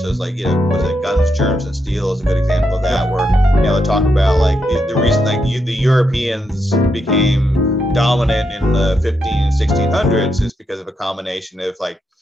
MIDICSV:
0, 0, Header, 1, 4, 480
1, 0, Start_track
1, 0, Tempo, 355030
1, 139, Time_signature, 4, 2, 24, 8
1, 14192, End_track
2, 0, Start_track
2, 0, Title_t, "Grand piano"
2, 0, Program_c, 0, 0
2, 604, Note_on_c, 0, 50, 61
2, 608, Note_on_c, 0, 57, 59
2, 618, Note_on_c, 0, 59, 63
2, 625, Note_on_c, 0, 66, 73
2, 654, Note_on_c, 0, 71, 67
2, 936, Note_off_c, 0, 71, 0
2, 953, Note_on_c, 0, 73, 82
2, 1071, Note_on_c, 0, 70, 53
2, 1093, Note_off_c, 0, 50, 0
2, 1095, Note_off_c, 0, 57, 0
2, 1100, Note_off_c, 0, 59, 0
2, 1104, Note_off_c, 0, 66, 0
2, 1106, Note_off_c, 0, 70, 0
2, 1109, Note_off_c, 0, 73, 0
2, 1136, Note_on_c, 0, 71, 76
2, 1415, Note_off_c, 0, 71, 0
2, 1436, Note_on_c, 0, 71, 86
2, 1591, Note_off_c, 0, 71, 0
2, 1605, Note_on_c, 0, 74, 73
2, 1783, Note_off_c, 0, 74, 0
2, 1881, Note_on_c, 0, 49, 69
2, 1888, Note_on_c, 0, 57, 62
2, 1895, Note_on_c, 0, 59, 62
2, 1907, Note_on_c, 0, 64, 76
2, 2042, Note_off_c, 0, 49, 0
2, 2045, Note_off_c, 0, 57, 0
2, 2049, Note_off_c, 0, 59, 0
2, 2055, Note_off_c, 0, 64, 0
2, 3060, Note_on_c, 0, 73, 79
2, 3341, Note_off_c, 0, 73, 0
2, 3374, Note_on_c, 0, 75, 82
2, 3522, Note_off_c, 0, 75, 0
2, 3552, Note_on_c, 0, 76, 86
2, 3827, Note_off_c, 0, 76, 0
2, 3835, Note_on_c, 0, 77, 79
2, 3993, Note_off_c, 0, 77, 0
2, 4022, Note_on_c, 0, 78, 77
2, 4302, Note_off_c, 0, 78, 0
2, 4311, Note_on_c, 0, 80, 104
2, 4470, Note_off_c, 0, 80, 0
2, 4509, Note_on_c, 0, 78, 78
2, 4644, Note_off_c, 0, 78, 0
2, 4654, Note_on_c, 0, 77, 82
2, 4768, Note_on_c, 0, 51, 59
2, 4774, Note_on_c, 0, 56, 57
2, 4780, Note_on_c, 0, 60, 54
2, 4791, Note_on_c, 0, 66, 71
2, 4796, Note_off_c, 0, 77, 0
2, 4829, Note_on_c, 0, 73, 78
2, 4964, Note_off_c, 0, 73, 0
2, 4997, Note_on_c, 0, 72, 80
2, 5270, Note_off_c, 0, 72, 0
2, 5304, Note_on_c, 0, 63, 64
2, 5390, Note_off_c, 0, 51, 0
2, 5393, Note_off_c, 0, 56, 0
2, 5396, Note_off_c, 0, 60, 0
2, 5401, Note_off_c, 0, 66, 0
2, 5448, Note_off_c, 0, 63, 0
2, 5473, Note_on_c, 0, 66, 74
2, 5749, Note_off_c, 0, 66, 0
2, 5764, Note_on_c, 0, 69, 90
2, 5918, Note_off_c, 0, 69, 0
2, 5949, Note_on_c, 0, 68, 76
2, 6227, Note_off_c, 0, 68, 0
2, 6250, Note_on_c, 0, 71, 89
2, 6400, Note_off_c, 0, 71, 0
2, 6424, Note_on_c, 0, 73, 79
2, 6690, Note_on_c, 0, 49, 66
2, 6698, Note_on_c, 0, 56, 66
2, 6704, Note_off_c, 0, 73, 0
2, 6711, Note_on_c, 0, 59, 61
2, 6716, Note_on_c, 0, 74, 90
2, 6718, Note_on_c, 0, 64, 80
2, 6873, Note_off_c, 0, 74, 0
2, 6908, Note_on_c, 0, 75, 96
2, 7186, Note_off_c, 0, 75, 0
2, 7195, Note_on_c, 0, 68, 85
2, 7292, Note_off_c, 0, 68, 0
2, 7311, Note_off_c, 0, 49, 0
2, 7315, Note_off_c, 0, 56, 0
2, 7321, Note_off_c, 0, 59, 0
2, 7325, Note_off_c, 0, 64, 0
2, 9080, Note_on_c, 0, 48, 79
2, 9089, Note_on_c, 0, 55, 75
2, 9092, Note_on_c, 0, 58, 76
2, 9103, Note_on_c, 0, 64, 84
2, 9242, Note_off_c, 0, 48, 0
2, 9247, Note_off_c, 0, 55, 0
2, 9248, Note_off_c, 0, 58, 0
2, 9254, Note_off_c, 0, 64, 0
2, 9561, Note_on_c, 0, 48, 83
2, 9569, Note_on_c, 0, 53, 73
2, 9574, Note_on_c, 0, 56, 68
2, 9584, Note_on_c, 0, 63, 84
2, 9722, Note_off_c, 0, 48, 0
2, 9726, Note_off_c, 0, 53, 0
2, 9729, Note_off_c, 0, 56, 0
2, 9734, Note_off_c, 0, 63, 0
2, 10206, Note_on_c, 0, 48, 51
2, 10218, Note_on_c, 0, 53, 52
2, 10218, Note_on_c, 0, 56, 51
2, 10231, Note_on_c, 0, 63, 61
2, 10546, Note_on_c, 0, 79, 81
2, 10940, Note_off_c, 0, 48, 0
2, 10946, Note_off_c, 0, 53, 0
2, 10946, Note_off_c, 0, 56, 0
2, 10953, Note_off_c, 0, 63, 0
2, 11146, Note_off_c, 0, 79, 0
2, 11203, Note_on_c, 0, 77, 80
2, 11648, Note_on_c, 0, 51, 63
2, 11659, Note_on_c, 0, 56, 64
2, 11668, Note_on_c, 0, 59, 56
2, 11677, Note_on_c, 0, 66, 74
2, 11925, Note_off_c, 0, 77, 0
2, 11932, Note_off_c, 0, 51, 0
2, 11937, Note_off_c, 0, 56, 0
2, 11942, Note_off_c, 0, 59, 0
2, 11946, Note_off_c, 0, 66, 0
2, 12455, Note_on_c, 0, 79, 98
2, 13059, Note_off_c, 0, 79, 0
2, 13095, Note_on_c, 0, 49, 62
2, 13103, Note_on_c, 0, 56, 55
2, 13106, Note_on_c, 0, 59, 55
2, 13120, Note_on_c, 0, 77, 81
2, 13121, Note_on_c, 0, 65, 66
2, 13374, Note_off_c, 0, 49, 0
2, 13378, Note_off_c, 0, 56, 0
2, 13379, Note_off_c, 0, 59, 0
2, 13387, Note_off_c, 0, 65, 0
2, 13565, Note_on_c, 0, 49, 71
2, 13576, Note_on_c, 0, 54, 60
2, 13583, Note_on_c, 0, 58, 63
2, 13591, Note_on_c, 0, 65, 75
2, 13842, Note_off_c, 0, 77, 0
2, 13848, Note_off_c, 0, 49, 0
2, 13853, Note_off_c, 0, 54, 0
2, 13857, Note_off_c, 0, 58, 0
2, 13861, Note_off_c, 0, 65, 0
2, 14192, End_track
3, 0, Start_track
3, 0, Title_t, "Upright bass"
3, 0, Program_c, 1, 32
3, 123, Note_on_c, 1, 47, 74
3, 597, Note_off_c, 1, 47, 0
3, 610, Note_on_c, 1, 42, 80
3, 1082, Note_off_c, 1, 42, 0
3, 1092, Note_on_c, 1, 40, 73
3, 1558, Note_off_c, 1, 40, 0
3, 1566, Note_on_c, 1, 38, 82
3, 2041, Note_off_c, 1, 38, 0
3, 2052, Note_on_c, 1, 37, 68
3, 2519, Note_off_c, 1, 37, 0
3, 2527, Note_on_c, 1, 35, 83
3, 3002, Note_off_c, 1, 35, 0
3, 3017, Note_on_c, 1, 33, 77
3, 3477, Note_off_c, 1, 33, 0
3, 3485, Note_on_c, 1, 32, 79
3, 3961, Note_off_c, 1, 32, 0
3, 3971, Note_on_c, 1, 34, 79
3, 4444, Note_off_c, 1, 34, 0
3, 4452, Note_on_c, 1, 30, 86
3, 4925, Note_off_c, 1, 30, 0
3, 4932, Note_on_c, 1, 32, 78
3, 5405, Note_off_c, 1, 32, 0
3, 5414, Note_on_c, 1, 36, 77
3, 5886, Note_off_c, 1, 36, 0
3, 5895, Note_on_c, 1, 37, 81
3, 6186, Note_off_c, 1, 37, 0
3, 6367, Note_on_c, 1, 40, 85
3, 6842, Note_off_c, 1, 40, 0
3, 6853, Note_on_c, 1, 44, 79
3, 7326, Note_off_c, 1, 44, 0
3, 7335, Note_on_c, 1, 47, 86
3, 7807, Note_off_c, 1, 47, 0
3, 7819, Note_on_c, 1, 48, 83
3, 8283, Note_off_c, 1, 48, 0
3, 8291, Note_on_c, 1, 44, 84
3, 8764, Note_off_c, 1, 44, 0
3, 8777, Note_on_c, 1, 43, 90
3, 9239, Note_off_c, 1, 43, 0
3, 9247, Note_on_c, 1, 40, 88
3, 9721, Note_off_c, 1, 40, 0
3, 9729, Note_on_c, 1, 36, 77
3, 10199, Note_off_c, 1, 36, 0
3, 10207, Note_on_c, 1, 32, 80
3, 10672, Note_off_c, 1, 32, 0
3, 10680, Note_on_c, 1, 36, 80
3, 11149, Note_off_c, 1, 36, 0
3, 11158, Note_on_c, 1, 34, 77
3, 11455, Note_off_c, 1, 34, 0
3, 11637, Note_on_c, 1, 32, 81
3, 12107, Note_off_c, 1, 32, 0
3, 12116, Note_on_c, 1, 39, 80
3, 12585, Note_off_c, 1, 39, 0
3, 12594, Note_on_c, 1, 37, 84
3, 13068, Note_off_c, 1, 37, 0
3, 13076, Note_on_c, 1, 41, 80
3, 13545, Note_off_c, 1, 41, 0
3, 13554, Note_on_c, 1, 42, 79
3, 14027, Note_off_c, 1, 42, 0
3, 14035, Note_on_c, 1, 46, 83
3, 14192, Note_off_c, 1, 46, 0
3, 14192, End_track
4, 0, Start_track
4, 0, Title_t, "Muted upright bass strokes"
4, 6201, Note_on_c, 9, 29, 40
4, 6336, Note_off_c, 9, 29, 0
4, 11473, Note_on_c, 9, 29, 35
4, 11608, Note_off_c, 9, 29, 0
4, 14192, End_track
0, 0, End_of_file